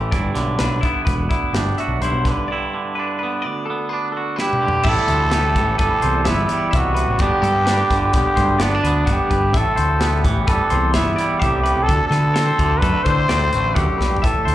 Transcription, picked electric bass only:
0, 0, Header, 1, 2, 480
1, 0, Start_track
1, 0, Key_signature, 1, "major"
1, 0, Tempo, 470219
1, 136, Time_signature, 5, 2, 24, 8
1, 14851, End_track
2, 0, Start_track
2, 0, Title_t, "Picked electric bass"
2, 0, Program_c, 0, 34
2, 0, Note_on_c, 0, 33, 78
2, 125, Note_on_c, 0, 31, 88
2, 140, Note_off_c, 0, 33, 0
2, 328, Note_off_c, 0, 31, 0
2, 362, Note_on_c, 0, 35, 75
2, 567, Note_off_c, 0, 35, 0
2, 617, Note_on_c, 0, 35, 77
2, 816, Note_off_c, 0, 35, 0
2, 1089, Note_on_c, 0, 28, 92
2, 1292, Note_off_c, 0, 28, 0
2, 1561, Note_on_c, 0, 31, 86
2, 1768, Note_off_c, 0, 31, 0
2, 1918, Note_on_c, 0, 35, 67
2, 2028, Note_off_c, 0, 35, 0
2, 2050, Note_on_c, 0, 35, 90
2, 2152, Note_off_c, 0, 35, 0
2, 2159, Note_on_c, 0, 35, 69
2, 2368, Note_off_c, 0, 35, 0
2, 4949, Note_on_c, 0, 33, 101
2, 5048, Note_off_c, 0, 33, 0
2, 5181, Note_on_c, 0, 38, 81
2, 5666, Note_on_c, 0, 33, 89
2, 5681, Note_off_c, 0, 38, 0
2, 5865, Note_off_c, 0, 33, 0
2, 5913, Note_on_c, 0, 31, 89
2, 6010, Note_off_c, 0, 31, 0
2, 6158, Note_on_c, 0, 36, 83
2, 6395, Note_on_c, 0, 31, 95
2, 6410, Note_off_c, 0, 36, 0
2, 6590, Note_off_c, 0, 31, 0
2, 6874, Note_on_c, 0, 36, 92
2, 7168, Note_off_c, 0, 36, 0
2, 7222, Note_on_c, 0, 33, 74
2, 7323, Note_off_c, 0, 33, 0
2, 7349, Note_on_c, 0, 31, 103
2, 7447, Note_off_c, 0, 31, 0
2, 7579, Note_on_c, 0, 43, 95
2, 7977, Note_off_c, 0, 43, 0
2, 8066, Note_on_c, 0, 31, 96
2, 8263, Note_off_c, 0, 31, 0
2, 8303, Note_on_c, 0, 35, 82
2, 8403, Note_off_c, 0, 35, 0
2, 8543, Note_on_c, 0, 43, 79
2, 8741, Note_off_c, 0, 43, 0
2, 8774, Note_on_c, 0, 31, 90
2, 8976, Note_off_c, 0, 31, 0
2, 9021, Note_on_c, 0, 38, 75
2, 9220, Note_off_c, 0, 38, 0
2, 9261, Note_on_c, 0, 31, 92
2, 9361, Note_off_c, 0, 31, 0
2, 9503, Note_on_c, 0, 31, 84
2, 9734, Note_off_c, 0, 31, 0
2, 9734, Note_on_c, 0, 33, 104
2, 9836, Note_off_c, 0, 33, 0
2, 9985, Note_on_c, 0, 38, 83
2, 10454, Note_on_c, 0, 33, 91
2, 10469, Note_off_c, 0, 38, 0
2, 10655, Note_off_c, 0, 33, 0
2, 10696, Note_on_c, 0, 31, 92
2, 10797, Note_off_c, 0, 31, 0
2, 10940, Note_on_c, 0, 36, 86
2, 11182, Note_on_c, 0, 31, 93
2, 11197, Note_off_c, 0, 36, 0
2, 11379, Note_off_c, 0, 31, 0
2, 11659, Note_on_c, 0, 36, 89
2, 11956, Note_off_c, 0, 36, 0
2, 12008, Note_on_c, 0, 36, 80
2, 12112, Note_off_c, 0, 36, 0
2, 12127, Note_on_c, 0, 38, 102
2, 12231, Note_off_c, 0, 38, 0
2, 12358, Note_on_c, 0, 50, 93
2, 12762, Note_off_c, 0, 50, 0
2, 12850, Note_on_c, 0, 38, 89
2, 13052, Note_off_c, 0, 38, 0
2, 13090, Note_on_c, 0, 42, 90
2, 13192, Note_off_c, 0, 42, 0
2, 13327, Note_on_c, 0, 50, 80
2, 13530, Note_off_c, 0, 50, 0
2, 13566, Note_on_c, 0, 38, 91
2, 13769, Note_off_c, 0, 38, 0
2, 13817, Note_on_c, 0, 33, 76
2, 14015, Note_off_c, 0, 33, 0
2, 14044, Note_on_c, 0, 38, 89
2, 14149, Note_off_c, 0, 38, 0
2, 14296, Note_on_c, 0, 35, 79
2, 14536, Note_off_c, 0, 35, 0
2, 14536, Note_on_c, 0, 33, 89
2, 14636, Note_off_c, 0, 33, 0
2, 14766, Note_on_c, 0, 38, 81
2, 14851, Note_off_c, 0, 38, 0
2, 14851, End_track
0, 0, End_of_file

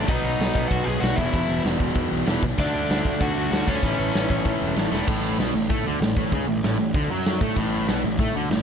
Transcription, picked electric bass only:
0, 0, Header, 1, 2, 480
1, 0, Start_track
1, 0, Key_signature, 3, "major"
1, 0, Tempo, 311365
1, 140, Time_signature, 4, 2, 24, 8
1, 13289, End_track
2, 0, Start_track
2, 0, Title_t, "Picked electric bass"
2, 0, Program_c, 0, 34
2, 127, Note_on_c, 0, 35, 104
2, 280, Note_off_c, 0, 35, 0
2, 368, Note_on_c, 0, 35, 95
2, 521, Note_off_c, 0, 35, 0
2, 607, Note_on_c, 0, 35, 90
2, 760, Note_off_c, 0, 35, 0
2, 853, Note_on_c, 0, 35, 100
2, 1004, Note_off_c, 0, 35, 0
2, 1090, Note_on_c, 0, 35, 87
2, 1243, Note_off_c, 0, 35, 0
2, 1336, Note_on_c, 0, 35, 93
2, 1487, Note_off_c, 0, 35, 0
2, 1577, Note_on_c, 0, 35, 99
2, 1728, Note_off_c, 0, 35, 0
2, 1814, Note_on_c, 0, 28, 92
2, 1966, Note_off_c, 0, 28, 0
2, 2060, Note_on_c, 0, 28, 111
2, 2210, Note_off_c, 0, 28, 0
2, 2304, Note_on_c, 0, 28, 103
2, 2453, Note_off_c, 0, 28, 0
2, 2544, Note_on_c, 0, 28, 84
2, 2693, Note_off_c, 0, 28, 0
2, 2778, Note_on_c, 0, 28, 94
2, 2929, Note_off_c, 0, 28, 0
2, 3020, Note_on_c, 0, 40, 94
2, 3170, Note_off_c, 0, 40, 0
2, 3267, Note_on_c, 0, 35, 86
2, 3415, Note_off_c, 0, 35, 0
2, 3512, Note_on_c, 0, 28, 94
2, 3659, Note_off_c, 0, 28, 0
2, 3743, Note_on_c, 0, 35, 85
2, 3893, Note_off_c, 0, 35, 0
2, 3983, Note_on_c, 0, 38, 108
2, 4133, Note_off_c, 0, 38, 0
2, 4230, Note_on_c, 0, 38, 96
2, 4377, Note_off_c, 0, 38, 0
2, 4472, Note_on_c, 0, 38, 95
2, 4619, Note_off_c, 0, 38, 0
2, 4707, Note_on_c, 0, 38, 103
2, 4856, Note_off_c, 0, 38, 0
2, 4950, Note_on_c, 0, 38, 101
2, 5098, Note_off_c, 0, 38, 0
2, 5191, Note_on_c, 0, 38, 83
2, 5339, Note_off_c, 0, 38, 0
2, 5430, Note_on_c, 0, 38, 96
2, 5578, Note_off_c, 0, 38, 0
2, 5665, Note_on_c, 0, 38, 90
2, 5814, Note_off_c, 0, 38, 0
2, 5900, Note_on_c, 0, 33, 109
2, 6051, Note_off_c, 0, 33, 0
2, 6162, Note_on_c, 0, 33, 104
2, 6306, Note_off_c, 0, 33, 0
2, 6400, Note_on_c, 0, 33, 87
2, 6545, Note_off_c, 0, 33, 0
2, 6632, Note_on_c, 0, 33, 90
2, 6779, Note_off_c, 0, 33, 0
2, 6872, Note_on_c, 0, 45, 103
2, 7019, Note_off_c, 0, 45, 0
2, 7117, Note_on_c, 0, 28, 85
2, 7263, Note_off_c, 0, 28, 0
2, 7343, Note_on_c, 0, 33, 91
2, 7493, Note_off_c, 0, 33, 0
2, 7586, Note_on_c, 0, 28, 83
2, 7735, Note_off_c, 0, 28, 0
2, 7829, Note_on_c, 0, 33, 95
2, 8274, Note_off_c, 0, 33, 0
2, 8295, Note_on_c, 0, 35, 89
2, 8524, Note_off_c, 0, 35, 0
2, 8537, Note_on_c, 0, 33, 82
2, 8765, Note_off_c, 0, 33, 0
2, 8794, Note_on_c, 0, 45, 98
2, 9013, Note_off_c, 0, 45, 0
2, 9037, Note_on_c, 0, 38, 92
2, 9255, Note_off_c, 0, 38, 0
2, 9268, Note_on_c, 0, 33, 92
2, 9490, Note_off_c, 0, 33, 0
2, 9507, Note_on_c, 0, 33, 89
2, 9730, Note_off_c, 0, 33, 0
2, 9752, Note_on_c, 0, 37, 106
2, 9972, Note_off_c, 0, 37, 0
2, 9982, Note_on_c, 0, 33, 90
2, 10207, Note_off_c, 0, 33, 0
2, 10233, Note_on_c, 0, 33, 89
2, 10453, Note_off_c, 0, 33, 0
2, 10473, Note_on_c, 0, 33, 86
2, 10693, Note_off_c, 0, 33, 0
2, 10703, Note_on_c, 0, 38, 99
2, 10927, Note_off_c, 0, 38, 0
2, 10954, Note_on_c, 0, 42, 96
2, 11396, Note_off_c, 0, 42, 0
2, 11423, Note_on_c, 0, 45, 90
2, 11647, Note_off_c, 0, 45, 0
2, 11665, Note_on_c, 0, 33, 103
2, 12111, Note_off_c, 0, 33, 0
2, 12161, Note_on_c, 0, 35, 93
2, 12376, Note_off_c, 0, 35, 0
2, 12395, Note_on_c, 0, 33, 85
2, 12613, Note_off_c, 0, 33, 0
2, 12624, Note_on_c, 0, 45, 101
2, 12847, Note_off_c, 0, 45, 0
2, 12868, Note_on_c, 0, 38, 93
2, 13089, Note_off_c, 0, 38, 0
2, 13111, Note_on_c, 0, 33, 88
2, 13289, Note_off_c, 0, 33, 0
2, 13289, End_track
0, 0, End_of_file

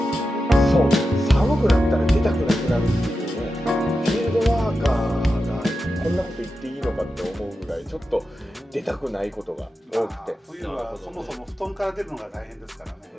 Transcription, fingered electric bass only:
0, 0, Header, 1, 3, 480
1, 0, Start_track
1, 0, Tempo, 788851
1, 1034, Time_signature, 4, 2, 24, 8
1, 7912, End_track
2, 0, Start_track
2, 0, Title_t, "Fingered electric bass"
2, 0, Program_c, 0, 33
2, 317, Note_on_c, 0, 37, 90
2, 528, Note_off_c, 0, 37, 0
2, 796, Note_on_c, 0, 37, 90
2, 1035, Note_off_c, 0, 37, 0
2, 1035, Note_on_c, 0, 39, 93
2, 1460, Note_off_c, 0, 39, 0
2, 1639, Note_on_c, 0, 34, 86
2, 1850, Note_off_c, 0, 34, 0
2, 2716, Note_on_c, 0, 32, 99
2, 2928, Note_off_c, 0, 32, 0
2, 2957, Note_on_c, 0, 34, 97
2, 3381, Note_off_c, 0, 34, 0
2, 3560, Note_on_c, 0, 41, 89
2, 3770, Note_off_c, 0, 41, 0
2, 4160, Note_on_c, 0, 37, 91
2, 4370, Note_off_c, 0, 37, 0
2, 4640, Note_on_c, 0, 37, 97
2, 4850, Note_off_c, 0, 37, 0
2, 4881, Note_on_c, 0, 39, 100
2, 5304, Note_off_c, 0, 39, 0
2, 5482, Note_on_c, 0, 34, 91
2, 5692, Note_off_c, 0, 34, 0
2, 5843, Note_on_c, 0, 51, 102
2, 6052, Note_off_c, 0, 51, 0
2, 6079, Note_on_c, 0, 39, 84
2, 6290, Note_off_c, 0, 39, 0
2, 6320, Note_on_c, 0, 39, 87
2, 6531, Note_off_c, 0, 39, 0
2, 6556, Note_on_c, 0, 37, 79
2, 6662, Note_off_c, 0, 37, 0
2, 7912, End_track
3, 0, Start_track
3, 0, Title_t, "Muted fingered electric bass strokes"
3, 1521, Note_on_c, 9, 29, 48
3, 1581, Note_off_c, 9, 29, 0
3, 3441, Note_on_c, 9, 29, 42
3, 3501, Note_off_c, 9, 29, 0
3, 5363, Note_on_c, 9, 29, 42
3, 5424, Note_off_c, 9, 29, 0
3, 7912, End_track
0, 0, End_of_file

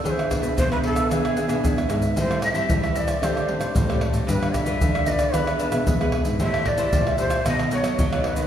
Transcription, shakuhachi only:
0, 0, Header, 1, 2, 480
1, 0, Start_track
1, 0, Key_signature, 0, "minor"
1, 0, Tempo, 529568
1, 44, Time_signature, 4, 2, 24, 8
1, 7675, End_track
2, 0, Start_track
2, 0, Title_t, "Shakuhachi"
2, 0, Program_c, 0, 77
2, 43, Note_on_c, 0, 73, 75
2, 86, Note_on_c, 0, 72, 82
2, 95, Note_off_c, 0, 73, 0
2, 266, Note_off_c, 0, 72, 0
2, 519, Note_on_c, 0, 72, 96
2, 632, Note_off_c, 0, 72, 0
2, 649, Note_on_c, 0, 71, 96
2, 701, Note_off_c, 0, 71, 0
2, 755, Note_on_c, 0, 69, 92
2, 1002, Note_on_c, 0, 68, 82
2, 1015, Note_off_c, 0, 69, 0
2, 1722, Note_off_c, 0, 68, 0
2, 1968, Note_on_c, 0, 72, 93
2, 2186, Note_off_c, 0, 72, 0
2, 2191, Note_on_c, 0, 76, 96
2, 2682, Note_on_c, 0, 74, 90
2, 2696, Note_off_c, 0, 76, 0
2, 2929, Note_on_c, 0, 72, 84
2, 2943, Note_off_c, 0, 74, 0
2, 3645, Note_off_c, 0, 72, 0
2, 3884, Note_on_c, 0, 71, 89
2, 4120, Note_on_c, 0, 76, 99
2, 4134, Note_off_c, 0, 71, 0
2, 4591, Note_on_c, 0, 75, 83
2, 4605, Note_off_c, 0, 76, 0
2, 4631, Note_on_c, 0, 74, 90
2, 4640, Note_off_c, 0, 75, 0
2, 4839, Note_on_c, 0, 71, 84
2, 4853, Note_off_c, 0, 74, 0
2, 5560, Note_off_c, 0, 71, 0
2, 5806, Note_on_c, 0, 76, 101
2, 6042, Note_on_c, 0, 74, 100
2, 6055, Note_off_c, 0, 76, 0
2, 6513, Note_off_c, 0, 74, 0
2, 6519, Note_on_c, 0, 72, 101
2, 6743, Note_off_c, 0, 72, 0
2, 6766, Note_on_c, 0, 75, 103
2, 6987, Note_off_c, 0, 75, 0
2, 7003, Note_on_c, 0, 73, 88
2, 7478, Note_on_c, 0, 71, 81
2, 7491, Note_off_c, 0, 73, 0
2, 7675, Note_off_c, 0, 71, 0
2, 7675, End_track
0, 0, End_of_file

